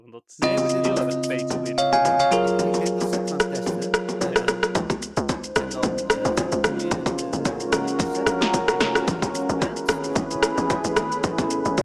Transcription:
0.42 tine electric piano C#3 C4 F4 D#5, low conga, shaker
0.57 low bongo, shaker
0.69 shaker
0.84 low bongo, shaker
0.96 high bongo, shaker
1.11 shaker
1.23 shaker
1.39 shaker
1.50 low bongo, low conga, shaker
1.66 shaker
1.78 tine electric piano C#5 F5, shaker
1.92 tine electric piano F5 G#5, low bongo, shaker
2.05 high bongo, low conga, shaker
2.20 tine electric piano C#5 F5, shaker
2.31 tine electric piano F#3 F4 G#4 A#4, high bongo, shaker
2.47 shaker
2.59 low conga, shaker
2.74 low bongo, shaker
2.86 shaker
3.00 low bongo, shaker
3.13 high bongo, shaker
3.27 shaker
3.40 cross-stick, shaker
3.55 shaker
3.66 low bongo, low conga, shaker
3.82 shaker
3.94 cross-stick, shaker
4.09 low bongo, shaker
4.21 high bongo, low conga, shaker
4.36 cross-stick, shaker
4.48 cross-stick, high bongo, shaker
4.63 cross-stick, shaker
4.75 log drum bass C#2, ambient pad G#3 C#4 D#4 F4 C5, kick, low conga, shaker
4.90 kick, low bongo, shaker
5.02 shaker
5.17 log drum bass C#2, shaker
5.29 kick, high bongo, shaker
5.44 shaker
5.56 log drum bass C2, cross-stick, shaker
5.71 shaker
5.83 log drum bass C2, kick, low conga, shaker
5.98 shaker
6.10 cross-stick, shaker
6.25 log drum bass C#2, low bongo, shaker
6.37 kick, high bongo, low conga, shaker
6.52 log drum bass C#2, shaker
6.64 log drum bass F#1, ambient pad F#4 A#4, cross-stick, shaker
6.80 shaker
6.91 log drum bass F#1, kick, low conga, shaker
7.06 kick, low bongo, shaker
7.18 shaker
7.33 log drum bass F#1, shaker
7.45 kick, high bongo, shaker
7.60 shaker
7.72 log drum bass F#1, cross-stick, shaker
7.88 shaker
7.99 kick, low conga, shaker
8.15 shaker
8.26 log drum bass A#1, cross-stick, shaker
8.41 snare, low bongo, shaker
8.54 kick, high bongo, low conga, shaker
8.68 cross-stick, shaker
8.80 log drum bass F1, cross-stick, snare, shaker
8.95 cross-stick, shaker
9.07 log drum bass A1, ambient pad A3 E4 G#4 B4, kick, low conga, shaker
9.22 kick, low bongo, shaker
9.35 shaker
9.49 log drum bass A1, shaker
9.62 kick, high bongo, shaker
9.76 shaker
9.89 log drum bass G#1, cross-stick, shaker
10.04 shaker
10.15 log drum bass G#1, kick, low conga, shaker
10.31 shaker
10.43 cross-stick, shaker
10.58 log drum bass A1, low bongo, shaker
10.70 kick, high bongo, low conga, shaker
10.84 log drum bass A1, shaker
10.96 log drum bass G#1, cross-stick, shaker
11.12 shaker
11.24 log drum bass A1, kick, low conga, shaker
11.38 kick, low bongo, shaker
11.51 shaker
11.65 log drum bass A1, shaker
11.77 kick, high bongo, shaker

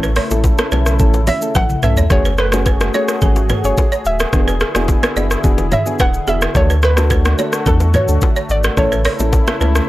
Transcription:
Already playing: sub bass A1, analog synth pad C#3 A3 E4, synth pluck E5
0.03 balafon B4, shaker
0.16 balafon C#5, cross-stick, open hi-hat, shaker
0.31 sub bass A1, synth keys A3 C#4 E4 A4, low bongo, shaker
0.44 kick, high bongo, shaker
0.58 balafon A4, cross-stick, low bongo, shaker
0.72 sub bass B1, synth keys A3 C#4 E4 A4, balafon B4, low bongo, shaker
0.86 cross-stick, shaker
0.99 sub bass A1, synth keys A3 C#4 E4 A4, kick, low conga, shaker
1.14 high bongo, shaker
1.27 balafon C#5, synth pluck E5, open hi-hat, low bongo, low conga, shaker
1.42 synth keys A3 C#4 E4 A4, shaker
1.55 sub bass A1, balafon A4, synth pluck F#5, kick, high tom, high bongo, shaker
1.70 mid tom, shaker
1.83 sub bass B1, synth keys A3 C#4 E4 A4, balafon B4, synth pluck E5, mid tom, shaker
1.97 balafon C#5, floor tom, shaker
2.10 sub bass F#1, analog synth pad A3 F#4 G#4, synth keys A3 C#4 F#4 G#4, synth pluck C#5, kick, cross-stick, low conga, shaker
2.25 balafon B4, shaker
2.38 balafon A4, synth pluck B4, cross-stick, shaker
2.52 synth keys A3 C#4 F#4 G#4, cross-stick, low bongo, shaker
2.66 balafon B4, kick, high bongo, shaker
2.81 cross-stick, low bongo, shaker
2.94 synth keys A3 C#4 F#4 G#4, balafon C#5, synth pluck C#5, low bongo, shaker
3.08 cross-stick, shaker
3.21 sub bass G#1, synth keys A3 C#4 F#4 G#4, balafon A4, kick, low conga, shaker
3.36 high bongo, shaker
3.49 balafon B4, mid tom, low bongo, low conga, shaker
3.64 sub bass F#1, synth keys A3 C#4 F#4 G#4, synth pluck C#5, shaker
3.77 kick, high bongo, shaker
3.92 balafon C#5, shaker
4.05 sub bass D1, synth pluck E5, shaker
4.20 balafon A4, cross-stick, shaker
4.33 sub bass E1, analog synth pad D3 E4, synth keys B3 D4 F#4 G#4, kick, cross-stick, low conga, shaker
4.48 balafon B4, shaker
4.60 balafon G#4, cross-stick, shaker
4.75 sub bass E1, synth keys B3 D4 F#4 G#4, cross-stick, low bongo, shaker
4.88 kick, high bongo, shaker
5.03 balafon B4, cross-stick, low bongo, shaker
5.16 sub bass F#1, synth keys B3 D4 F#4 G#4, balafon D5, low bongo, shaker
5.31 cross-stick, shaker
5.44 sub bass E1, synth keys B3 D4 F#4 G#4, kick, low conga, shaker
5.58 high bongo, shaker
5.72 balafon C#5, synth pluck E5, mid tom, low bongo, low conga, shaker
5.86 synth keys B3 D4 F#4 G#4, shaker
5.99 sub bass D1, balafon B4, synth pluck F#5, kick, high bongo, shaker
6.14 shaker
6.27 sub bass E1, synth keys B3 D4 F#4 G#4, balafon G#4, synth pluck E5, shaker
6.42 balafon B4, cross-stick, shaker
6.55 sub bass D2, synth keys A3 D4 F#4 A4, analog synth pad A3 F#4, synth pluck C#5, kick, cross-stick, low conga, shaker
6.70 balafon B4, shaker
6.82 balafon A4, synth pluck B4, cross-stick, shaker
6.97 synth keys A3 D4 F#4 A4, cross-stick, low bongo, shaker
7.10 balafon B4, kick, high bongo, shaker
7.25 cross-stick, low bongo, shaker
7.38 synth keys A3 D4 F#4 A4, balafon C#5, low bongo, shaker
7.53 cross-stick, shaker
7.66 sub bass E2, synth keys A3 D4 F#4 A4, balafon A4, synth pluck A4, kick, low conga, shaker
7.80 high bongo, shaker
7.94 balafon B4, synth pluck C#5, mid tom, low bongo, low conga, shaker
8.08 sub bass D2, synth keys A3 D4 F#4 A4, shaker
8.21 kick, high bongo, shaker
8.36 balafon C#5, shaker
8.49 sub bass G#1, synth pluck D5, shaker
8.64 balafon A4, cross-stick, shaker
8.77 sub bass A1, analog synth pad C#3 E4, synth keys A3 C#4 E4 A4, synth pluck C#5, kick, cross-stick, low conga, shaker
8.92 balafon B4, shaker
9.05 balafon C#5, cross-stick, open hi-hat, shaker
9.19 sub bass A1, synth keys A3 C#4 E4 A4, low bongo, shaker
9.33 kick, high bongo, shaker
9.47 balafon A4, cross-stick, low bongo, shaker
9.60 sub bass C#2, synth keys A3 C#4 E4 A4, balafon B4, low bongo, shaker
9.75 cross-stick, shaker

